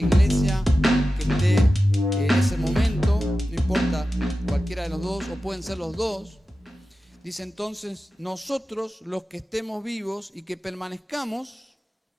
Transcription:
Already playing: wobble bass A#1
0.12 wobble bass G1, kick, closed hi-hat
0.30 closed hi-hat
0.48 closed hi-hat
0.66 wobble bass G1, kick, closed hi-hat
0.85 snare, closed hi-hat
1.21 closed hi-hat
1.31 snare
1.39 wobble bass G2, closed hi-hat
1.57 kick, closed hi-hat
1.75 wobble bass G2, closed hi-hat
1.94 closed hi-hat
2.12 closed hi-hat
2.30 snare
2.48 wobble bass G1
2.67 closed hi-hat
2.76 kick, snare
2.85 closed hi-hat
3.03 wobble bass A#1, kick, closed hi-hat
3.21 closed hi-hat
3.39 closed hi-hat
3.57 wobble bass A#1, kick, closed hi-hat
3.76 snare, closed hi-hat
4.12 closed hi-hat
4.22 snare
4.30 wobble bass A#1, closed hi-hat
4.48 kick, closed hi-hat
4.67 closed hi-hat
4.85 closed hi-hat
5.03 closed hi-hat
5.21 snare, closed hi-hat
5.39 wobble bass A#1
5.57 closed hi-hat
5.67 kick, snare
5.76 wobble bass D2, closed hi-hat
5.94 wobble bass A#1, kick, closed hi-hat
6.12 closed hi-hat
6.30 closed hi-hat
6.48 wobble bass A#1, kick, closed hi-hat
6.66 snare, closed hi-hat
7.03 closed hi-hat
7.12 snare
7.21 closed hi-hat
7.39 wobble bass A#1, kick, closed hi-hat
7.57 closed hi-hat
7.76 closed hi-hat
7.94 wobble bass A#1, kick, closed hi-hat
8.12 snare, closed hi-hat
8.30 closed hi-hat
8.48 wobble bass F2, closed hi-hat
8.58 kick, snare
8.66 kick, closed hi-hat

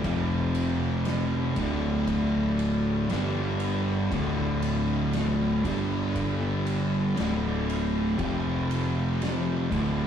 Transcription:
0.04 fingered electric bass F1, distorted electric guitar F2 C3 F3, kick, ride
0.55 ride
1.05 snare, ride
1.56 fingered electric bass D1, distorted electric guitar D2 A2 D3, kick, ride
2.07 kick, ride
2.59 ride
3.10 fingered electric bass G1, distorted electric guitar G2 D3 G3, snare, ride
3.60 ride
4.12 fingered electric bass D1, distorted electric guitar D2 A2 D3, kick, ride
4.62 ride
5.13 snare, ride
5.65 fingered electric bass G1, distorted electric guitar G2 D3 G3, kick, ride
6.15 kick, ride
6.67 ride
7.16 fingered electric bass D1, distorted electric guitar D2 A2 D3, snare, ride
7.70 ride
8.18 fingered electric bass F1, distorted electric guitar F2 C3 F3, kick, ride
8.71 ride
9.22 snare, ride
9.71 fingered electric bass D1, distorted electric guitar D2 A2 D3, kick, ride

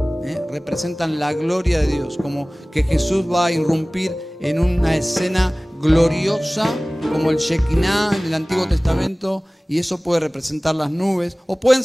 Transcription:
Already playing: upright piano F3 C4 A#4, felt piano D#5
0.00 upright piano D#4 A4
0.32 felt piano D5, closed hi-hat
0.66 felt piano D5
0.70 felt piano C5, snare, closed hi-hat
1.09 snare, closed hi-hat
1.31 felt piano A#4
1.47 closed hi-hat
1.66 kick
1.81 upright piano F3 C4 D#4 G4, felt piano G4, kick, closed hi-hat
1.92 upright piano A4
2.19 snare
2.57 closed hi-hat
2.79 kick
2.88 upright piano A#2, felt piano C#5
2.93 upright piano A#3 D4 G#4, felt piano D5, kick, closed hi-hat
3.29 felt piano C5, closed hi-hat
3.55 felt piano A#4
3.67 snare, closed hi-hat
4.05 felt piano C5, closed hi-hat
4.44 felt piano D5, closed hi-hat
4.63 kick
4.78 upright piano A#2 A#3 D4 G#4, kick, closed hi-hat
5.16 snare, closed hi-hat
5.38 kick
5.53 closed hi-hat
5.89 baritone saxophone D#2, upright piano D3 D#3 A#3 G4, felt piano D#5, kick, closed hi-hat
6.24 closed hi-hat
6.29 felt piano D5
6.62 upright piano D#3 A#3 D4 G4, felt piano C5, snare, closed hi-hat
6.87 baritone saxophone D2
7.01 baritone saxophone D2, upright piano A#3 D4 D#4 A4, snare, closed hi-hat
7.11 upright piano A#4
7.25 felt piano A#4
7.40 closed hi-hat
7.59 baritone saxophone D2, kick
7.74 baritone saxophone D2, felt piano G4, kick, closed hi-hat
8.12 snare, closed hi-hat
8.49 baritone saxophone G2, closed hi-hat
8.71 kick
8.85 baritone saxophone C2, upright piano C3 C4 D4 A#4, kick, closed hi-hat
8.94 upright piano D#4

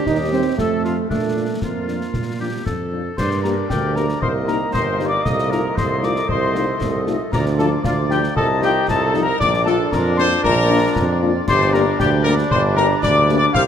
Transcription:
Already playing: woodwind section G4
0.06 tuba D#2, euphonium D#4, trumpet section D#5, concert bass drum, snare
0.32 french horn section G3 C4, euphonium C4, trumpet section C5
0.58 tuba F2, euphonium A3, woodwind section A4, trumpet section A4, concert bass drum, snare
0.84 french horn section F3 C4 F4, woodwind section F4, snare
1.09 tuba A#2, euphonium A3, woodwind section D4, trumpet section A4, concert bass drum, snare
1.36 french horn section F3 D4 F4
1.60 tuba F2, euphonium A#3, woodwind section F4, trumpet section A#4, concert bass drum, snare
1.88 french horn section F3 D4 F4, snare
2.01 snare
2.14 tuba A#2, concert bass drum, snare
2.40 french horn section F3 D4 F4, woodwind section G4
2.66 tuba F2, woodwind section A4, concert bass drum, snare
2.92 french horn section F3 D4 F4
3.17 tuba G2, trombone section D3 D4, woodwind section A#4 D5, trumpet section C5, piccolo C6, concert bass drum, snare, crash
3.31 snare
3.43 french horn section A#3 D4 G4, trumpet section A#4, piccolo A#5, snare
3.69 tuba D2, trumpet section G4, woodwind section A#4 D5, piccolo G5, concert bass drum, snare
3.96 french horn section A#3 D4 G4, trumpet section A#4, piccolo A#5, snare
4.09 snare
4.21 tuba C2, trombone section D#3 A#3, woodwind section A#4 D#5, trumpet section C5, piccolo C6, concert bass drum
4.47 french horn section A#3 D#4 G4, trumpet section A#4, piccolo A#5, snare
4.72 tuba G1, woodwind section A#4 D#5, trumpet section C5, piccolo C6, concert bass drum, snare
4.99 french horn section A#3 D#4 G4, snare
5.07 trumpet section D5, piccolo D6
5.23 tuba C2, trombone section F3, woodwind section A4 D#5, trumpet section D#5, piccolo D#6, concert bass drum, snare
5.39 snare
5.50 french horn section A3 D#4 F4, trumpet section A#4, piccolo A#5, snare
5.75 tuba C2, woodwind section A4 D#5, trumpet section C5, piccolo C6, concert bass drum, snare
6.01 french horn section A3 D#4 F4, trumpet section D5, piccolo D6, snare
6.16 snare
6.28 tuba C2, trombone section A3, woodwind section A4 D#5, trumpet section C5, piccolo C6, concert bass drum
6.55 french horn section A3 D#4 F4, snare
6.81 tuba C2, concert bass drum, snare
7.06 french horn section A3 D#4 F4, snare
7.32 tuba D2, trombone section F3 A#3, woodwind section F4 D5, trumpet section A#4, piccolo A#5, concert bass drum, snare, crash
7.46 snare
7.58 french horn section F3 D4 F4, trumpet section A4, piccolo A5, snare
7.84 tuba D2, trumpet section F4, woodwind section F4 D5, piccolo F5, concert bass drum, snare
8.10 french horn section F3 D4 F4, trumpet section G4, piccolo G5, snare
8.24 snare
8.36 tuba C2, trombone section D#4, woodwind section F4 D#5, trumpet section A4, piccolo A5, concert bass drum
8.62 french horn section F3 D#4 F4, trumpet section G4, piccolo G5, snare
8.88 tuba C2, woodwind section F4 D#5, trumpet section A4, piccolo A5, concert bass drum, snare
9.14 french horn section F3 D#4 F4, snare
9.22 trumpet section A#4, piccolo A#5
9.39 tuba A#1, trombone section F3 D4, woodwind section F4 D5, trumpet section D5, piccolo D6, concert bass drum, snare
9.54 snare
9.64 french horn section A#3 D4 F4, trumpet section A4, piccolo A5, snare
9.91 tuba F2, woodwind section F4 D5, trumpet section A#4, piccolo A#5, concert bass drum, snare
10.17 french horn section A#3 D4 F4, trumpet section C5, piccolo C6, snare
10.32 snare
10.44 tuba A#1, woodwind section F4 D5, trumpet section A#4, piccolo A#5, concert bass drum, snare
10.70 french horn section A#3 D4 F4
10.96 tuba F2, concert bass drum, snare
11.22 french horn section A#3 D4 F4
11.48 tuba G1, trombone section G3 D4, woodwind section G4 D5, trumpet section C5, piccolo C6, concert bass drum, snare, crash
11.61 snare
11.73 french horn section A#3 D4 G4, trumpet section A#4, piccolo A#5, snare
11.98 tuba D2, trumpet section G4, woodwind section G4 D5, piccolo G5, concert bass drum, snare
12.23 french horn section A#3 D4 G4, trumpet section A#4, piccolo A#5, snare
12.39 snare
12.50 tuba G1, trumpet section C5, piccolo C6, concert bass drum
12.75 french horn section A#3 D4 G4, trumpet section A#4, piccolo A#5, snare
13.01 tuba D2, woodwind section G4 D5, trumpet section D5, piccolo D6, concert bass drum, snare
13.28 french horn section A#3 D4 G4, snare
13.37 trumpet section D5, piccolo D6
13.54 tuba C2, trombone section G3 C4, woodwind section G4 C5, trumpet section F5, piccolo F6, concert bass drum, snare

